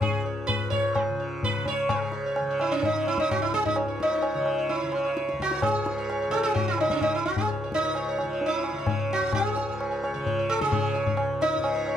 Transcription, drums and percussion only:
0.01 tabla na, tabla ge
0.49 tabla tin, tabla ge
0.72 tabla tin, tabla ge
0.95 tabla na, tabla ge
1.43 tabla tin, tabla ge
1.66 tabla tin, tabla ge
1.89 tabla na, tabla ge
2.12 tabla te
2.36 tabla na
2.60 tabla na
2.83 tabla tin, tabla ge
3.07 tabla na
3.18 tabla ke
3.31 tabla na, tabla ge
3.54 tabla te
3.66 tabla ge
3.76 tabla na
4.00 tabla ke
4.12 tabla te
4.22 tabla na
4.46 tabla na
4.69 tabla tin
4.92 tabla na
5.17 tabla te
5.29 tabla te
5.40 tabla ke
5.51 tabla te
5.62 tabla na, tabla ge
5.86 tabla te
6.10 tabla na
6.32 tabla na
6.56 tabla tin, tabla ge
6.78 tabla na
6.90 tabla ke
7.01 tabla na, tabla ge
7.26 tabla te
7.37 tabla ge
7.48 tabla na
7.72 tabla ke
7.84 tabla te
7.95 tabla na
8.19 tabla na
8.41 tabla tin
8.64 tabla na
8.87 tabla na, tabla ge
9.11 tabla te
9.33 tabla na, tabla ge
9.57 tabla te
9.81 tabla na
10.04 tabla na
10.26 tabla tin, tabla ge
10.49 tabla na
10.61 tabla ke
10.72 tabla na, tabla ge
10.96 tabla te
11.07 tabla ge
11.17 tabla na
11.41 tabla te
11.64 tabla na
11.86 tabla na

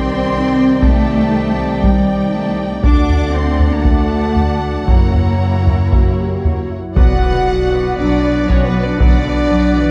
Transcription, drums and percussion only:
0.82 taiko
1.84 taiko
2.84 taiko
3.09 taiko low
3.59 taiko low
3.85 taiko
4.36 taiko low
4.88 taiko
5.14 taiko low
5.67 taiko low
5.93 taiko
6.45 taiko low
6.96 taiko
8.50 taiko
9.00 taiko

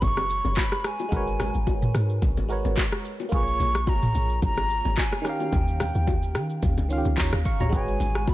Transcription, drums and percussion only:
0.02 kick, low conga, shaker
0.17 cross-stick, low bongo, shaker
0.30 open hi-hat, shaker
0.44 low bongo, shaker
0.57 kick, clap, high bongo, shaker
0.72 cross-stick, shaker
0.84 cross-stick, open hi-hat, shaker
1.00 high bongo, shaker
1.12 kick, low conga, shaker
1.27 shaker
1.40 cross-stick, open hi-hat, low conga, shaker
1.54 shaker
1.67 kick, high bongo, shaker
1.82 mid tom, shaker
1.95 cross-stick, open hi-hat, shaker
2.10 shaker
2.22 kick, low conga, shaker
2.37 low bongo, shaker
2.50 open hi-hat, shaker
2.65 low bongo, shaker
2.77 kick, clap, high bongo, shaker
2.92 cross-stick, shaker
3.05 open hi-hat, shaker
3.20 high bongo, shaker
3.32 kick, low conga, shaker
3.48 shaker
3.60 open hi-hat, low conga, shaker
3.75 cross-stick, shaker
3.87 kick, high bongo, shaker
4.03 mid tom, shaker
4.15 open hi-hat, shaker
4.30 shaker
4.42 kick, low conga, shaker
4.57 cross-stick, low bongo, shaker
4.70 open hi-hat, shaker
4.85 low bongo, shaker
4.97 kick, clap, high bongo, shaker
5.12 cross-stick, shaker
5.25 cross-stick, open hi-hat, shaker
5.40 high bongo, shaker
5.52 kick, low conga, shaker
5.68 shaker
5.80 cross-stick, open hi-hat, low conga, shaker
5.95 shaker
6.07 kick, high bongo, shaker
6.23 shaker
6.35 cross-stick, open hi-hat, shaker
6.50 shaker
6.62 kick, low conga, shaker
6.78 low bongo, shaker
6.90 open hi-hat, shaker
7.05 low bongo, shaker
7.17 kick, clap, high bongo, shaker
7.32 cross-stick, shaker
7.45 kick, open hi-hat, shaker
7.60 mid tom, high bongo, shaker
7.72 kick, low conga, shaker
7.88 shaker
8.00 open hi-hat, low conga, shaker
8.15 cross-stick, shaker
8.27 kick, high bongo, shaker

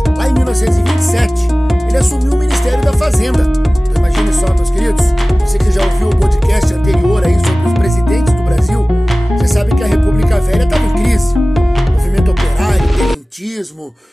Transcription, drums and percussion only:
0.05 kick, closed hi-hat
0.16 closed hi-hat
0.26 closed hi-hat
0.36 kick, closed hi-hat
0.46 closed hi-hat
0.57 closed hi-hat
0.67 kick, closed hi-hat
0.88 clap, closed hi-hat
0.98 closed hi-hat
1.18 kick, closed hi-hat
1.29 closed hi-hat
1.39 closed hi-hat
1.49 closed hi-hat
1.70 kick, closed hi-hat
1.80 closed hi-hat
1.90 closed hi-hat
2.01 kick, closed hi-hat
2.11 closed hi-hat
2.21 closed hi-hat
2.31 closed hi-hat
2.52 clap, closed hi-hat
2.62 closed hi-hat
2.83 kick, closed hi-hat
2.93 kick, closed hi-hat
3.03 closed hi-hat
3.14 kick, closed hi-hat
3.34 kick, closed hi-hat
3.44 closed hi-hat
3.54 closed hi-hat
3.65 kick, closed hi-hat
3.75 closed hi-hat
3.85 closed hi-hat
3.96 kick, closed hi-hat
4.16 clap, closed hi-hat
4.27 closed hi-hat
4.47 kick, closed hi-hat
4.57 closed hi-hat
4.68 closed hi-hat
4.78 closed hi-hat
4.99 kick, closed hi-hat
5.09 closed hi-hat
5.19 clap, closed hi-hat
5.29 kick, closed hi-hat
5.40 closed hi-hat
5.50 closed hi-hat
5.60 kick, closed hi-hat, open hi-hat
5.67 closed hi-hat
5.74 closed hi-hat
5.81 clap, closed hi-hat
5.91 closed hi-hat
6.11 kick, closed hi-hat
6.22 kick, closed hi-hat
6.32 closed hi-hat
6.42 kick, closed hi-hat
6.49 closed hi-hat
6.56 closed hi-hat
6.63 kick
6.94 kick
7.25 kick
7.45 clap
7.76 kick
8.27 kick
8.58 kick
9.10 clap
9.40 kick
9.51 kick
9.71 kick
9.92 kick
10.23 kick
10.53 kick
10.74 clap
11.05 kick
11.56 kick
11.77 clap
11.87 kick
12.18 kick
12.38 clap
12.69 kick
12.79 kick, snare
12.85 snare
12.90 snare
12.95 snare
13.00 snare
13.05 snare
13.10 snare

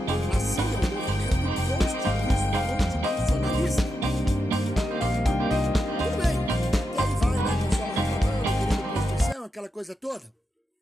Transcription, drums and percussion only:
0.08 open hi-hat
0.23 closed hi-hat
0.33 kick, closed hi-hat
0.59 open hi-hat
0.72 closed hi-hat
0.82 kick, snare, clap, closed hi-hat
1.07 open hi-hat
1.20 closed hi-hat
1.31 kick, closed hi-hat
1.56 open hi-hat
1.70 closed hi-hat
1.80 kick, snare, clap, closed hi-hat
2.05 open hi-hat
2.19 closed hi-hat
2.30 kick, closed hi-hat
2.55 open hi-hat
2.69 closed hi-hat
2.79 kick, snare, clap, closed hi-hat
3.04 open hi-hat
3.17 closed hi-hat
3.29 kick, closed hi-hat
3.53 open hi-hat
3.67 closed hi-hat
3.78 kick, snare, clap, closed hi-hat
4.02 open hi-hat
4.17 closed hi-hat
4.27 kick, closed hi-hat
4.52 open hi-hat
4.66 closed hi-hat
4.76 kick, snare, clap, closed hi-hat
5.01 open hi-hat
5.14 closed hi-hat
5.26 kick, closed hi-hat
5.51 open hi-hat
5.64 closed hi-hat
5.75 kick, snare, clap, closed hi-hat
5.99 open hi-hat
6.13 closed hi-hat
6.24 kick, closed hi-hat
6.50 open hi-hat
6.63 closed hi-hat
6.73 kick, snare, clap, closed hi-hat
6.97 open hi-hat
7.11 closed hi-hat
7.23 kick, closed hi-hat
7.47 open hi-hat
7.61 closed hi-hat
7.72 kick, snare, clap, closed hi-hat
7.97 open hi-hat
8.11 closed hi-hat
8.22 kick, closed hi-hat
8.47 open hi-hat
8.61 closed hi-hat
8.70 kick, snare, clap, closed hi-hat
8.96 open hi-hat
9.09 closed hi-hat
9.20 kick, closed hi-hat

